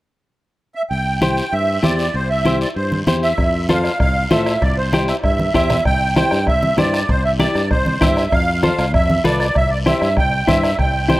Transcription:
0.75 E5
0.90 C2 G5, long guiro
1.22 E4 G4 C5 G5, high conga, short guiro
1.37 short guiro
1.53 G2 E5, long guiro
1.83 E2 E4 G4 C5 D5, high conga, short guiro
1.99 short guiro
2.14 C2 C5, long guiro
2.30 E5
2.45 E4 G4 C5, high conga, short guiro
2.61 D5, short guiro
2.76 G2 C5, long guiro
2.92 high conga
3.07 E2 E4 G4 C5, high conga, short guiro
3.22 E5, short guiro
3.38 F2, bombo low, bombo rim, long guiro
3.69 F4 A4 C5 F5, bombo rim, high conga, short guiro
3.84 bombo rim, short guiro
4.00 C2 F5, bombo low, bombo rim, long guiro
4.31 A2 F4 A4 C5 E5, bombo rim, high conga, short guiro
4.46 bombo rim, short guiro
4.62 C2 D5, bombo low, bombo rim, long guiro
4.77 C5
4.93 E4 G4 C5, bombo rim, high conga, short guiro
5.08 E5, bombo rim, short guiro
5.23 G2 E5, bombo low, bombo rim, long guiro
5.39 high conga
5.54 E2 E4 G4 C5 E5, bombo low, bombo rim, short guiro
5.70 bombo rim, low conga, short guiro
5.85 C2 G5, bombo low, bombo rim, long guiro
6.16 E4 G4 C5 G5, bombo rim, high conga, short guiro
6.31 G2, bombo rim, short guiro
6.47 C2 E5, bombo low, bombo rim, long guiro
6.63 high conga
6.78 G2 E4 G4 C5 D5, bombo rim, high conga, short guiro
6.94 bombo rim, short guiro
7.09 C2 C5, bombo low, bombo rim, long guiro
7.25 E5
7.39 E4 G4 D5, bombo rim, high conga, short guiro
7.55 G2, bombo rim, short guiro
7.71 C2 C5, bombo low, bombo rim, long guiro
7.86 high conga
8.01 G2 E4 G4 C5 E5, bombo low, bombo rim, high conga, short guiro
8.17 bombo rim, short guiro
8.32 F2 F5, bombo low, bombo rim, long guiro
8.63 F4 A4 C5 F5, bombo rim, high conga, short guiro
8.78 C2, bombo rim, short guiro
8.94 F2 E5, bombo low, bombo rim, long guiro
9.10 high conga
9.24 C2 F4 A4 B4 D5, bombo rim, high conga, short guiro
9.40 bombo rim, short guiro
9.55 C2 E5, bombo low, bombo rim, long guiro
9.71 D5
9.86 E4 G4 C5 E5, bombo rim, high conga, short guiro
10.01 G2, bombo rim, short guiro
10.17 C2 G5, bombo low, bombo rim, long guiro
10.47 G2 E4 G4 C5 E5, bombo low, bombo rim, high conga, short guiro
10.63 bombo rim, short guiro
10.79 C2 G5, bombo low, bombo rim, long guiro
11.08 E4 G4 C5 G5, bombo rim, high conga, short guiro

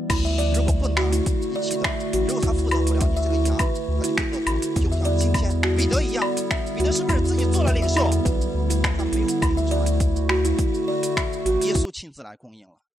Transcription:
0.10 D2 D3 A3 E4 F#4, kick, open hi-hat, crash, low woodblock, shaker
0.25 E5, shaker
0.38 D5, open hi-hat
0.54 open hi-hat, shaker
0.68 kick, open hi-hat, shaker
0.84 shaker
0.97 F#4, finger snap, low woodblock
1.13 E4, open hi-hat, shaker
1.26 kick, open hi-hat, shaker
1.42 shaker
1.56 D5
1.71 open hi-hat, shaker
1.84 E5, finger snap, kick, low woodblock, shaker
2.00 shaker
2.13 A1 F#4, open hi-hat
2.29 open hi-hat, shaker
2.43 D2 E4, kick, open hi-hat, shaker
2.58 E4, shaker
2.71 B4, open hi-hat, low woodblock
2.87 open hi-hat, shaker
3.01 E5, kick, open hi-hat, shaker
3.17 E5, shaker
3.30 E4
3.45 open hi-hat, shaker
3.59 B4, kick, open hi-hat, low woodblock, shaker
3.75 shaker
3.88 D2
4.04 E4, open hi-hat, shaker
4.18 finger snap, kick, shaker
4.33 E4, shaker
4.47 A1, open hi-hat, low woodblock
4.62 open hi-hat, shaker
4.76 E2 G3 B3 E4, kick, open hi-hat, shaker
4.92 E5, shaker
5.05 D5, open hi-hat
5.21 open hi-hat, shaker
5.34 kick, open hi-hat, low woodblock, shaker
5.50 shaker
5.63 F#4, finger snap
5.79 E4, open hi-hat, shaker
5.93 kick, open hi-hat, shaker
6.09 shaker
6.22 D5, low woodblock
6.37 open hi-hat, shaker
6.51 E5, finger snap, kick, shaker
6.67 shaker
6.79 D2 F#4, open hi-hat
6.95 open hi-hat, shaker
7.09 E2 E4, kick, open hi-hat, low woodblock, shaker
7.24 E4, shaker
7.38 B4, open hi-hat
7.54 open hi-hat, shaker
7.67 E5, kick, open hi-hat, shaker
7.82 E5, shaker
7.96 E4, open hi-hat, low woodblock
8.12 open hi-hat, shaker
8.25 B1 B4, kick, open hi-hat, shaker
8.41 shaker
8.54 D2
8.70 E4, open hi-hat, shaker
8.84 finger snap, kick, low woodblock, shaker
8.99 E4, shaker
9.12 B1, open hi-hat
9.28 open hi-hat, shaker
9.41 D2 A3 E4 F#4, kick, open hi-hat, low woodblock, shaker
9.57 E5, shaker
9.71 D5, open hi-hat
9.86 open hi-hat, shaker
10.00 kick, open hi-hat, shaker
10.16 shaker
10.29 F#4, finger snap, low woodblock
10.45 E4, open hi-hat, shaker
10.59 kick, open hi-hat, shaker
10.74 shaker
10.88 D5
11.03 open hi-hat, shaker
11.17 E5, finger snap, kick, low woodblock, shaker
11.33 shaker
11.45 A1 F#4, open hi-hat
11.61 open hi-hat, shaker
11.75 D2 E4, kick, open hi-hat, shaker

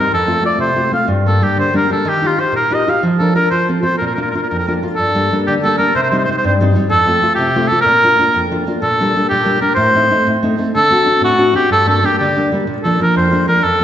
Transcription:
Already playing: A#4
0.11 F2 A4
0.27 A3 C4 F4
0.42 A3 C4 F4 D5
0.58 C3 C5
0.76 A3 C4 F4
0.92 A3 C4 F4 F5
1.08 G2
1.26 G3 A#3 D4 A4
1.41 G3 A#3 D4 G4
1.56 D3 C5
1.74 G3 A#3 D4 A#4
1.90 G3 A#3 D4 A4
2.05 D#3 G4
2.22 D#4 F4 G4
2.26 F4
2.38 D#4 F4 G4 C5
2.52 A#2 A#4
2.70 D#4 F4 G4 D#5
2.87 D#4 F4 G4 F5
3.03 F3
3.19 D4 F4 A4 A#4
3.35 D4 F4 A#4
3.51 F3 C5
3.69 C4 F4 A4
3.82 C4 F4 A4 C5
3.98 A#2 A#4
4.07 A#4
4.15 A#3 D4 F4 A#4
4.22 A#4
4.31 A#3 A#4
4.35 D4 F4 A#4
4.42 A#4
4.49 F2 A#4
4.58 A#4
4.67 A#3 D4 F4 A#4
4.83 A#3 D4 F4
4.96 G2 A4
5.15 G3 A#3 D4
5.32 G3 A#3 D4
5.47 D3 G4
5.63 G3 A#3 D4 A4
5.78 G3 A#3 D4 A#4
5.95 C3 C5
6.03 C5
6.10 G3 C4 D#4 C5
6.18 C5
6.25 C5
6.29 G3 C4 D#4 C5
6.37 C5
6.44 G2 C5
6.60 G3 C4 D#4
6.75 G3 C4 D#4
6.90 F2 A4
7.07 A3 C4 F4
7.22 A3 C4 F4
7.35 C3 G4
7.56 A3 C4 F4
7.68 A3 A4
7.72 C4 F4
7.81 A#4
7.85 A#2
8.04 A#3 D4 F4
8.18 A#3 D4 F4
8.34 F2
8.51 A#3 D4 F4
8.67 A#3 D4 F4
8.82 A#2 A4
9.00 G3 A#3 D4
9.16 G3 A#3 D4
9.29 A#2 G4
9.45 G3 A#3 D4
9.61 G3 A#3 D4 A#4
9.75 A2 C5
9.95 A3 C4 D#4
10.10 A3 C4 D#4
10.27 A2
10.43 A3 C4 D#4
10.58 A3 C4 D#4
10.75 D3 A4
10.90 C4 D4 F#4
11.06 C4 D4 F#4
11.21 A2 F#4
11.38 C4 D4 F#4
11.53 C4 D4 F#4 G4
11.70 G2 A4
11.86 G3 A#3 D4 A4
12.03 G3 A#3 D4 G4
12.18 D3 G4
12.36 G3 A#3 D4
12.52 G3 A#3 D4
12.67 A#2
12.83 F3 A#3 D4 A4
13.00 F3 A#3 D4 A#4
13.16 F2 C5
13.31 F3 A#3 D4
13.48 F3 A#3 D4 A#4
13.62 F2 A4
13.79 F3 A3 C4

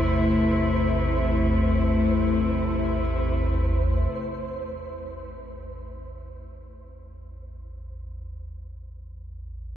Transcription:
Already playing: A1 E2 C3 A3 E4 C5
4.12 A1 E2

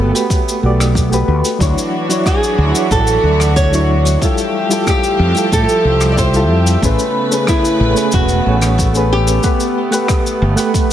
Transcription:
Already playing: G1 A3 B3 F#4 G4 B4
0.12 A3 F#4 G4 B4, closed hi-hat, cabasa
0.30 kick, closed hi-hat, cabasa
0.49 cabasa
0.62 B1 A3 F#4 G4 D5
0.80 cross-stick, closed hi-hat, cabasa
0.95 kick, closed hi-hat, cabasa
1.10 A3 F#4 G4, cabasa
1.14 B4
1.28 D2
1.45 closed hi-hat, cabasa
1.58 D2 E3 F#3 D4 E4 F#4, kick, closed hi-hat, cabasa
1.62 C#5
1.78 cabasa
2.09 F#3 D4 E4 C#5, closed hi-hat, cabasa
2.26 G#4, kick, cross-stick, closed hi-hat, cabasa
2.43 cabasa
2.58 D2
2.74 F#3 D4 E4 C#5, closed hi-hat, cabasa
2.91 A1 A4, kick, closed hi-hat, cabasa
3.07 cabasa
3.23 D2 F#3 D4 E4 D5
3.40 cross-stick, closed hi-hat, cabasa
3.56 C#5, kick, closed hi-hat, cabasa
3.71 F#3 D4 E4 C#5, cabasa
4.05 closed hi-hat, cabasa
4.21 F3 G3 A3 E4 F4 G4 A4 E5, kick, closed hi-hat, cabasa
4.38 cabasa
4.69 G3 E4 F4 A4, closed hi-hat, cabasa
4.87 G4, kick, cross-stick, closed hi-hat, cabasa
5.04 cabasa
5.19 F2
5.34 G3 E4 F4 A4, closed hi-hat, cabasa
5.52 A2 A4, kick, closed hi-hat, cabasa
5.69 cabasa
5.84 C2 G3 E4 F4 C5
6.01 cross-stick, closed hi-hat, cabasa
6.12 D5
6.17 C5, kick, closed hi-hat, cabasa
6.33 G3 E4 F4 A4, cabasa
6.50 F2
6.67 closed hi-hat, cabasa
6.81 A1 C#3 A3 B3 C#4 G#4 B4, kick, closed hi-hat, cabasa
6.99 cabasa
7.31 A3 C#4 G#4 B4, closed hi-hat, cabasa
7.47 E4, kick, cross-stick, closed hi-hat, cabasa
7.65 cabasa
7.80 A1
7.95 A3 C#4 G#4 B4, closed hi-hat, cabasa
8.12 E1 F#4, kick, closed hi-hat, cabasa
8.29 cabasa
8.45 A1 A3 C#4 G#4 C#5
8.61 cross-stick, closed hi-hat, cabasa
8.78 kick, closed hi-hat, cabasa
8.93 A3 C#4 G#4, cabasa
8.97 B4
9.13 G4
9.27 closed hi-hat, cabasa
9.42 A3 G4 B4 F#5, kick, closed hi-hat, cabasa
9.60 cabasa
9.91 A3 G4 B4 F#5, closed hi-hat, cabasa
10.08 kick, cross-stick, closed hi-hat, cabasa
10.26 cabasa
10.42 G1
10.56 A3 G4 B4 F#5, closed hi-hat, cabasa
10.74 kick, closed hi-hat, cabasa

